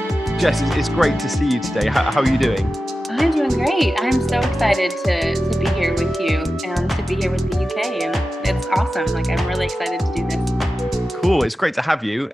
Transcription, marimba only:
0, 0, Header, 1, 2, 480
1, 0, Start_track
1, 0, Tempo, 618557
1, 76, Time_signature, 4, 2, 24, 8
1, 8901, End_track
2, 0, Start_track
2, 0, Title_t, "Marimba"
2, 0, Program_c, 0, 12
2, 72, Note_on_c, 0, 67, 73
2, 304, Note_off_c, 0, 67, 0
2, 316, Note_on_c, 0, 74, 74
2, 437, Note_off_c, 0, 74, 0
2, 449, Note_on_c, 0, 62, 92
2, 550, Note_off_c, 0, 62, 0
2, 557, Note_on_c, 0, 64, 84
2, 684, Note_off_c, 0, 64, 0
2, 690, Note_on_c, 0, 62, 80
2, 750, Note_off_c, 0, 62, 0
2, 793, Note_on_c, 0, 76, 97
2, 1024, Note_off_c, 0, 76, 0
2, 1036, Note_on_c, 0, 62, 81
2, 1157, Note_off_c, 0, 62, 0
2, 1514, Note_on_c, 0, 64, 79
2, 1643, Note_off_c, 0, 64, 0
2, 1756, Note_on_c, 0, 76, 72
2, 1833, Note_off_c, 0, 76, 0
2, 1890, Note_on_c, 0, 69, 76
2, 1991, Note_off_c, 0, 69, 0
2, 1999, Note_on_c, 0, 62, 78
2, 2467, Note_off_c, 0, 62, 0
2, 2613, Note_on_c, 0, 67, 104
2, 2713, Note_off_c, 0, 67, 0
2, 2716, Note_on_c, 0, 66, 97
2, 2946, Note_off_c, 0, 66, 0
2, 2955, Note_on_c, 0, 74, 78
2, 3076, Note_off_c, 0, 74, 0
2, 3085, Note_on_c, 0, 66, 105
2, 3188, Note_off_c, 0, 66, 0
2, 3193, Note_on_c, 0, 67, 83
2, 3322, Note_off_c, 0, 67, 0
2, 3328, Note_on_c, 0, 74, 103
2, 3389, Note_off_c, 0, 74, 0
2, 3435, Note_on_c, 0, 62, 79
2, 3905, Note_off_c, 0, 62, 0
2, 4048, Note_on_c, 0, 67, 108
2, 4150, Note_off_c, 0, 67, 0
2, 4155, Note_on_c, 0, 66, 90
2, 4385, Note_off_c, 0, 66, 0
2, 4396, Note_on_c, 0, 74, 80
2, 4517, Note_off_c, 0, 74, 0
2, 4530, Note_on_c, 0, 66, 106
2, 4631, Note_off_c, 0, 66, 0
2, 4635, Note_on_c, 0, 67, 75
2, 4763, Note_off_c, 0, 67, 0
2, 4770, Note_on_c, 0, 74, 100
2, 4830, Note_off_c, 0, 74, 0
2, 4874, Note_on_c, 0, 62, 85
2, 5344, Note_off_c, 0, 62, 0
2, 5491, Note_on_c, 0, 67, 97
2, 5591, Note_off_c, 0, 67, 0
2, 5597, Note_on_c, 0, 66, 101
2, 5826, Note_off_c, 0, 66, 0
2, 5838, Note_on_c, 0, 78, 80
2, 5958, Note_off_c, 0, 78, 0
2, 5967, Note_on_c, 0, 69, 113
2, 6069, Note_off_c, 0, 69, 0
2, 6073, Note_on_c, 0, 71, 75
2, 6202, Note_off_c, 0, 71, 0
2, 6207, Note_on_c, 0, 78, 104
2, 6269, Note_off_c, 0, 78, 0
2, 6316, Note_on_c, 0, 62, 86
2, 6785, Note_off_c, 0, 62, 0
2, 6929, Note_on_c, 0, 71, 97
2, 7030, Note_off_c, 0, 71, 0
2, 7035, Note_on_c, 0, 69, 111
2, 7265, Note_off_c, 0, 69, 0
2, 7274, Note_on_c, 0, 78, 82
2, 7396, Note_off_c, 0, 78, 0
2, 7409, Note_on_c, 0, 69, 93
2, 7510, Note_off_c, 0, 69, 0
2, 7512, Note_on_c, 0, 71, 71
2, 7642, Note_off_c, 0, 71, 0
2, 7649, Note_on_c, 0, 78, 98
2, 7710, Note_off_c, 0, 78, 0
2, 7757, Note_on_c, 0, 62, 76
2, 8226, Note_off_c, 0, 62, 0
2, 8370, Note_on_c, 0, 71, 102
2, 8471, Note_off_c, 0, 71, 0
2, 8477, Note_on_c, 0, 69, 102
2, 8706, Note_off_c, 0, 69, 0
2, 8723, Note_on_c, 0, 78, 77
2, 8840, Note_off_c, 0, 78, 0
2, 8852, Note_on_c, 0, 69, 96
2, 8901, Note_off_c, 0, 69, 0
2, 8901, End_track
0, 0, End_of_file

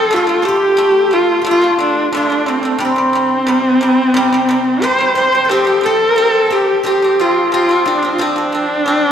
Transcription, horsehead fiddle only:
0, 0, Header, 1, 2, 480
1, 0, Start_track
1, 0, Tempo, 674157
1, 85, Time_signature, 4, 2, 24, 8
1, 6486, End_track
2, 0, Start_track
2, 0, Title_t, "Horsehead fiddle"
2, 0, Program_c, 0, 110
2, 0, Note_on_c, 0, 69, 98
2, 100, Note_on_c, 0, 65, 95
2, 111, Note_off_c, 0, 69, 0
2, 327, Note_on_c, 0, 67, 110
2, 338, Note_off_c, 0, 65, 0
2, 807, Note_on_c, 0, 65, 98
2, 818, Note_off_c, 0, 67, 0
2, 1046, Note_off_c, 0, 65, 0
2, 1056, Note_on_c, 0, 65, 103
2, 1274, Note_off_c, 0, 65, 0
2, 1288, Note_on_c, 0, 62, 84
2, 1510, Note_off_c, 0, 62, 0
2, 1534, Note_on_c, 0, 62, 89
2, 1770, Note_on_c, 0, 60, 84
2, 1780, Note_off_c, 0, 62, 0
2, 2007, Note_off_c, 0, 60, 0
2, 2014, Note_on_c, 0, 60, 105
2, 3444, Note_on_c, 0, 72, 101
2, 3454, Note_off_c, 0, 60, 0
2, 3676, Note_off_c, 0, 72, 0
2, 3680, Note_on_c, 0, 72, 100
2, 3918, Note_on_c, 0, 67, 100
2, 3929, Note_off_c, 0, 72, 0
2, 4168, Note_on_c, 0, 69, 103
2, 4179, Note_off_c, 0, 67, 0
2, 4647, Note_on_c, 0, 67, 96
2, 4658, Note_off_c, 0, 69, 0
2, 4886, Note_off_c, 0, 67, 0
2, 4889, Note_on_c, 0, 67, 98
2, 5136, Note_on_c, 0, 65, 86
2, 5147, Note_off_c, 0, 67, 0
2, 5370, Note_off_c, 0, 65, 0
2, 5374, Note_on_c, 0, 65, 91
2, 5565, Note_off_c, 0, 65, 0
2, 5565, Note_on_c, 0, 65, 64
2, 5622, Note_on_c, 0, 62, 93
2, 5632, Note_off_c, 0, 65, 0
2, 5799, Note_off_c, 0, 62, 0
2, 5803, Note_on_c, 0, 65, 71
2, 5862, Note_on_c, 0, 62, 109
2, 5873, Note_off_c, 0, 65, 0
2, 6486, Note_off_c, 0, 62, 0
2, 6486, End_track
0, 0, End_of_file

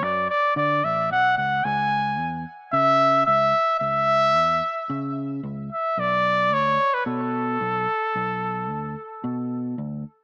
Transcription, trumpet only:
0, 0, Header, 1, 2, 480
1, 0, Start_track
1, 0, Tempo, 542495
1, 1455, Time_signature, 4, 2, 24, 8
1, 9052, End_track
2, 0, Start_track
2, 0, Title_t, "Trumpet"
2, 0, Program_c, 0, 56
2, 29, Note_on_c, 0, 74, 90
2, 258, Note_off_c, 0, 74, 0
2, 263, Note_on_c, 0, 74, 104
2, 483, Note_off_c, 0, 74, 0
2, 504, Note_on_c, 0, 74, 104
2, 746, Note_on_c, 0, 76, 102
2, 759, Note_off_c, 0, 74, 0
2, 981, Note_off_c, 0, 76, 0
2, 986, Note_on_c, 0, 78, 104
2, 1204, Note_off_c, 0, 78, 0
2, 1217, Note_on_c, 0, 78, 97
2, 1453, Note_on_c, 0, 80, 105
2, 1466, Note_off_c, 0, 78, 0
2, 2173, Note_off_c, 0, 80, 0
2, 2416, Note_on_c, 0, 76, 117
2, 2860, Note_off_c, 0, 76, 0
2, 2885, Note_on_c, 0, 76, 116
2, 3334, Note_off_c, 0, 76, 0
2, 3359, Note_on_c, 0, 76, 121
2, 4769, Note_off_c, 0, 76, 0
2, 5064, Note_on_c, 0, 76, 98
2, 5305, Note_on_c, 0, 74, 115
2, 5318, Note_off_c, 0, 76, 0
2, 5782, Note_on_c, 0, 73, 114
2, 5796, Note_off_c, 0, 74, 0
2, 6139, Note_on_c, 0, 71, 99
2, 6152, Note_off_c, 0, 73, 0
2, 6246, Note_off_c, 0, 71, 0
2, 6251, Note_on_c, 0, 69, 94
2, 8619, Note_off_c, 0, 69, 0
2, 9052, End_track
0, 0, End_of_file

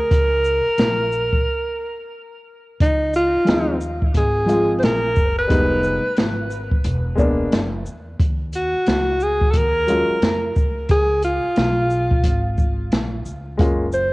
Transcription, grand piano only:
0, 0, Header, 1, 2, 480
1, 0, Start_track
1, 0, Key_signature, -5, "major"
1, 0, Tempo, 674157
1, 74, Time_signature, 4, 2, 24, 8
1, 10056, End_track
2, 0, Start_track
2, 0, Title_t, "Grand piano"
2, 0, Program_c, 0, 0
2, 2454, Note_on_c, 0, 53, 62
2, 2464, Note_on_c, 0, 56, 61
2, 2470, Note_on_c, 0, 60, 62
2, 2479, Note_on_c, 0, 63, 71
2, 2650, Note_off_c, 0, 53, 0
2, 2655, Note_off_c, 0, 56, 0
2, 2658, Note_off_c, 0, 60, 0
2, 2662, Note_off_c, 0, 63, 0
2, 3174, Note_on_c, 0, 53, 65
2, 3184, Note_on_c, 0, 56, 61
2, 3187, Note_on_c, 0, 60, 62
2, 3198, Note_on_c, 0, 65, 72
2, 3543, Note_off_c, 0, 53, 0
2, 3549, Note_off_c, 0, 56, 0
2, 3550, Note_off_c, 0, 60, 0
2, 3555, Note_off_c, 0, 65, 0
2, 3896, Note_on_c, 0, 55, 67
2, 3902, Note_on_c, 0, 56, 64
2, 3909, Note_on_c, 0, 59, 63
2, 3919, Note_on_c, 0, 63, 77
2, 4265, Note_off_c, 0, 55, 0
2, 4267, Note_off_c, 0, 56, 0
2, 4271, Note_off_c, 0, 59, 0
2, 4276, Note_off_c, 0, 63, 0
2, 5096, Note_on_c, 0, 56, 72
2, 5105, Note_on_c, 0, 58, 71
2, 5113, Note_on_c, 0, 59, 68
2, 5122, Note_on_c, 0, 62, 85
2, 5405, Note_off_c, 0, 56, 0
2, 5409, Note_off_c, 0, 58, 0
2, 5413, Note_off_c, 0, 59, 0
2, 5418, Note_off_c, 0, 62, 0
2, 7026, Note_on_c, 0, 54, 62
2, 7036, Note_on_c, 0, 56, 58
2, 7042, Note_on_c, 0, 61, 57
2, 7049, Note_on_c, 0, 65, 69
2, 7215, Note_off_c, 0, 54, 0
2, 7220, Note_off_c, 0, 56, 0
2, 7223, Note_off_c, 0, 61, 0
2, 7227, Note_off_c, 0, 65, 0
2, 9666, Note_on_c, 0, 56, 72
2, 9676, Note_on_c, 0, 58, 62
2, 9681, Note_on_c, 0, 61, 59
2, 9687, Note_on_c, 0, 65, 74
2, 9855, Note_off_c, 0, 56, 0
2, 9860, Note_off_c, 0, 58, 0
2, 9863, Note_off_c, 0, 61, 0
2, 9866, Note_off_c, 0, 65, 0
2, 10056, End_track
0, 0, End_of_file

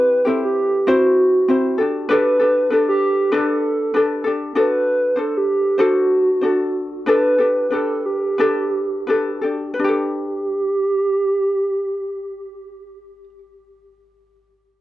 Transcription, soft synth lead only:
0, 0, Header, 1, 2, 480
1, 0, Start_track
1, 0, Key_signature, 1, "major"
1, 0, Tempo, 612870
1, 1647, Time_signature, 4, 2, 24, 8
1, 4050, Tempo, 636267
1, 5970, Tempo, 690449
1, 7410, Tempo, 723764
1, 10740, End_track
2, 0, Start_track
2, 0, Title_t, "Soft synth lead"
2, 0, Program_c, 0, 80
2, 0, Note_on_c, 0, 71, 115
2, 208, Note_on_c, 0, 69, 98
2, 220, Note_off_c, 0, 71, 0
2, 346, Note_off_c, 0, 69, 0
2, 351, Note_on_c, 0, 67, 98
2, 690, Note_on_c, 0, 66, 80
2, 702, Note_off_c, 0, 67, 0
2, 1408, Note_off_c, 0, 66, 0
2, 1648, Note_on_c, 0, 71, 112
2, 2117, Note_on_c, 0, 69, 94
2, 2129, Note_off_c, 0, 71, 0
2, 2257, Note_off_c, 0, 69, 0
2, 2262, Note_on_c, 0, 67, 83
2, 2598, Note_on_c, 0, 69, 86
2, 2610, Note_off_c, 0, 67, 0
2, 3324, Note_off_c, 0, 69, 0
2, 3595, Note_on_c, 0, 71, 105
2, 4064, Note_on_c, 0, 69, 88
2, 4075, Note_off_c, 0, 71, 0
2, 4203, Note_on_c, 0, 67, 95
2, 4214, Note_off_c, 0, 69, 0
2, 4534, Note_on_c, 0, 66, 87
2, 4545, Note_off_c, 0, 67, 0
2, 5242, Note_off_c, 0, 66, 0
2, 5480, Note_on_c, 0, 71, 112
2, 5942, Note_off_c, 0, 71, 0
2, 5977, Note_on_c, 0, 69, 89
2, 6206, Note_on_c, 0, 67, 82
2, 6217, Note_off_c, 0, 69, 0
2, 7163, Note_off_c, 0, 67, 0
2, 7412, Note_on_c, 0, 67, 94
2, 9526, Note_off_c, 0, 67, 0
2, 10740, End_track
0, 0, End_of_file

